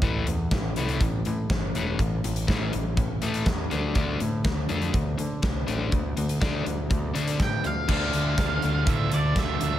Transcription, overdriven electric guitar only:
\new Staff \with { instrumentName = "Overdriven electric guitar" } { \clef bass \time 4/4 \key d \dorian \tempo 4 = 122 <a, e a>8 <a, e>8 <a, e>8 <a, e a>8 <a, e>8 <a, e>8 <a, e>8 <a, e a>8 | <a, e>8 <a, e>8 <a, e a>8 <a, e>8 <a, e>8 <a, e a>8 <a, e>8 <d a d'>8 | <d a d'>8 <d a>8 <d a>8 <d a d'>8 <d a>8 <d a>8 <d a>8 <d a d'>8 | <d a>8 <d a>8 <d a d'>8 <d a>8 <d a>8 <d a d'>8 <d a>8 <d a>8 |
<d a d'>1 | }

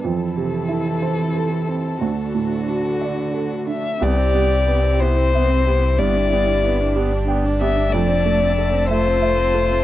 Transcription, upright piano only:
\new Staff \with { instrumentName = "Upright piano" } { \time 6/8 \key c \major \tempo 4. = 61 f,8 c8 e'8 c''8 a'8 c'8 | d,8 a,8 fis'8 d''8 a'8 d'8 | c,8 g8 b'8 g'8 e''8 g'8 | g,8 g8 b'8 g'8 g''8 g'8 |
f,8 a8 a'8 e''8 e''8 a'8 | }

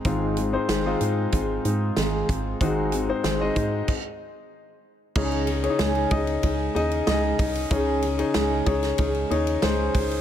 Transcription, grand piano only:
<<
  \new Staff \with { instrumentName = "Grand piano" } { \time 4/4 \key des \major \tempo 4 = 94 <aes c' ees' f'>8. <aes c' ees' c''>8 <aes c' ees' f'>2 r8. | <aes c' ees' ges'>8. <aes c' ees' c''>8 <aes c' ees' ees''>8. r2 | <ees' aes' des''>8. <des' ees' aes' des''>8. <ees' aes' ees''>4 <ees' aes' ees''>8 <ees' aes' ees''>4 | <ees' aes' des''>8. <ees' aes' des''>8. <ees' aes' des''>4 <ees' aes' des''>8 <ees' aes' c''>4 | }
  \new Staff \with { instrumentName = "Grand piano" } { \clef bass \time 4/4 \key des \major aes,4. r2 r8 | aes,4. r2 r8 | des4. r2 r8 | des4. r2 r8 | }
>>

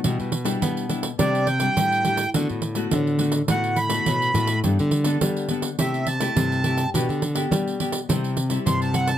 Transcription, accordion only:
\new Staff \with { instrumentName = "Accordion" } { \time 4/4 \key g \major \tempo 4 = 104 r2 d''8 g''4. | r2 fis''8 b''4. | r2 e''8 a''4. | r2. c'''16 a''16 fis''16 a''16 | }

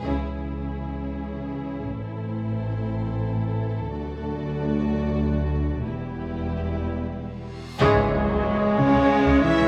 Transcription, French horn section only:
\new Staff \with { instrumentName = "French horn section" } { \time 6/8 \key cis \phrygian \tempo 4. = 62 << { cis'2. | c'2. | d'2. | b2~ b8 r8 |
gis4. cis'4 e'8 | } \\ { e2.~ | e2. | fis2. | g2~ g8 r8 |
r2. | } >> }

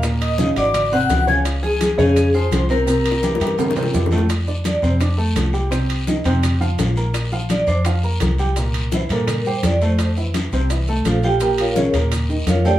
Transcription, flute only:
\new Staff \with { instrumentName = "Flute" } { \time 4/4 \key f \major \tempo 4 = 169 r8 ees'''4 d'''4 ges'''4 aes'''8 | r8 aes''4 aes''4 c'''4 bes''8~ | bes''2. r4 | r1 |
r1 | r1 | r1 | r1 |
r1 | }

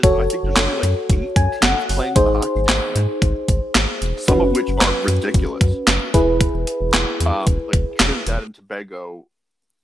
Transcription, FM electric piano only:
\new Staff \with { instrumentName = "FM electric piano" } { \time 4/4 \key e \major \tempo 4 = 113 << { r2 r8 gis''8 fis''4 | r1 | r1 | r1 | } \\ { <fis' a' cis''>1 | <dis' gis' bis'>1 | <cis' fis' b'>2.~ <cis' fis' b'>8 <e' gis' b'>8~ | <e' gis' b'>2.~ <e' gis' b'>8 r8 | } >> }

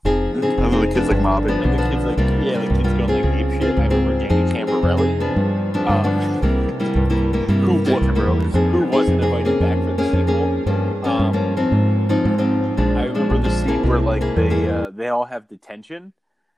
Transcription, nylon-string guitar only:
\new Staff \with { instrumentName = "Nylon-string guitar" } { \time 4/4 \key f \minor \tempo 4 = 113 << { <c' ees' aes'>8 r16 <c' ees' aes'>8 <c' ees' aes'>8 <f b d'>4 <f b d'>8 <f b d'>8. | <g bes f'>8. <g bes f'>8 <g bes f'>8 <c' f' aes'>4 <c' f' aes'>8 <c' f' aes'>8. | <c' ees' aes'>8. <c' ees' aes'>8 <c' ees' aes'>8 <f b d'>4 <f b d'>8 <f b d'>8. | <g bes e'>8 r16 <g bes e'>8 <g bes e'>8 <g bes e'>16 <g bes e'>8. <g bes e'>8 <g bes e'>8. |
<c' ees' aes'>8. <c' ees' aes'>8 <c' ees' aes'>8 <bes des' aes'>4 <bes des' aes'>8 <bes des' aes'>8. | <f bes des'>8 r16 <f bes des'>8 <f bes des'>8 <f c' ees'>4 <f c' ees'>8 <f c' ees'>8. | <f aes d'>8 r16 <f aes d'>8 <f aes d'>8 <bes e' aes'>4 <bes e' aes'>8 <bes e' aes'>8. | } \\ { f4 c4 g,4 d4 | c4 g,4 des4 aes,4 | f4 c4 g,4 d4 | c4 g,4 c4 g,4 |
f4 c4 f4 f4 | g,4 g,4 aes,4 aes,4 | bes,4 f,4 c4 g,4 | } >> }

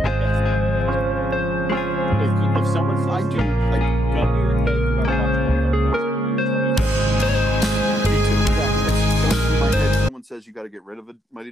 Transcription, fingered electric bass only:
\new Staff \with { instrumentName = "Fingered electric bass" } { \clef bass \time 4/4 \key aes \major \tempo 4 = 71 aes,,2~ aes,,8 aes,4. | bes,,4 bes,,4. des,8 r4 | aes,,4~ aes,,16 r16 g,,4 aes,,8 bes,,8 g,,8 | }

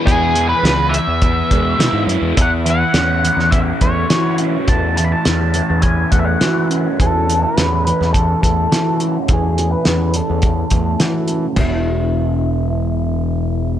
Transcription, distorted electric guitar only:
\new Staff \with { instrumentName = "Distorted electric guitar" } { \time 4/4 \key fis \dorian \tempo 4 = 104 <e gis b e'>8 e8 b8 e8 b8 gis8 e'8 b8 | e8 e8 cis'8 e8 cis'8 a8 fis'8 cis'8 | e8 e8 cis'8 e8 cis'8 a8 fis'8 cis'8 | e8 e8 cis'8 e8 cis'8 a8 fis'8 cis'8 |
e8 e8 cis'8 e8 cis'8 a8 fis'8 cis'8 | <e, b, e>1 | }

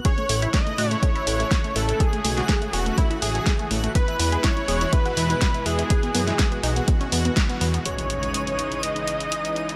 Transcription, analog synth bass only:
\new Staff \with { instrumentName = "Analog synth bass" } { \clef bass \time 4/4 \key cis \minor \tempo 4 = 123 r8 a,,8 r8 a,8 r8 a,,8 r8 a,,8 | r8 b,,8 r8 e,,8 r8 a,,8 r8 a,,8 | r8 e,8 r8 e,,8 r8 e,8 r8 e,8 | r8 fis,8 r8 b,,8 r8 e,8 r8 e,8 |
r1 | }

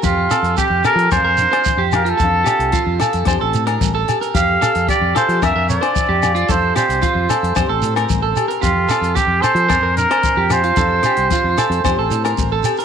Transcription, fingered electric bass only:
\new Staff \with { instrumentName = "Fingered electric bass" } { \clef bass \time 4/4 \key f \major \tempo 4 = 112 f,8 r16 f,16 r16 f,16 r16 f16 f,16 f,8 r8 f,8. | f,8 r16 c,16 r16 f,16 r16 f,16 f,16 a,,16 a,8 a,,8 r8 | f,8 r16 f,16 r16 f,16 r16 f16 f,16 f,8 r8 f,8. | f,8 r16 c,16 r16 f,16 r16 f,16 f,16 a,,16 a,8 a,,8 r8 |
f,8 r16 f,16 r16 f,16 r16 f16 f,16 f,8 r8 f,8. | f,8 r16 c,16 r16 f,16 r16 f,16 f,16 a,,16 a,8 a,,8 r8 | }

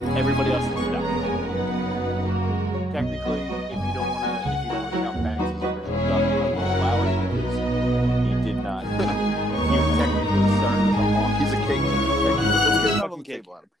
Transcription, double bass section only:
\new Staff \with { instrumentName = "Double bass section" } { \clef bass \time 6/8 \key b \major \tempo 4. = 83 e,,4. eis,,4. | fis,,2~ fis,,8 r8 | b,,4. fis,,4. | cis,4. dis,4. |
e,,4. fis,,4. | b,,2~ b,,8 r8 | \key gis \minor gis,,4. dis,4. | g,,4. gis,,4. |
cis,4. gis,,4. | }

